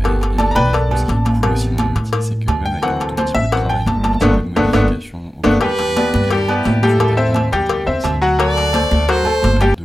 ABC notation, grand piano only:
X:1
M:4/4
L:1/8
Q:1/4=172
K:G
V:1 name="Grand piano"
z2 [Ada] [Bdg_b=b] [Ada]3 z | z6 z g | f A c e f g a a | [A,B,D] z [A,B,D] [A,B,D] z3 [A,B,D] |
[G,Gg]2 [B,Bd]2 [G,Gg] [B,Bd]2 [G,Gg]- | [G,Gg] [Cce]2 [G,Gg]2 [Cce]2 [F,Ff] | [F,Ff]2 [A,Ac]2 [F,Ff] [A,Ac]2 [G,Gg] |]
V:2 name="Grand piano" clef=bass
[G,A,B,]3 z2 [G,A,B,] z2 | [C,G,B,]3 z4 z | [E,F,C]3 z [E,F,C] z3 | z8 |
z8 | z8 | z8 |]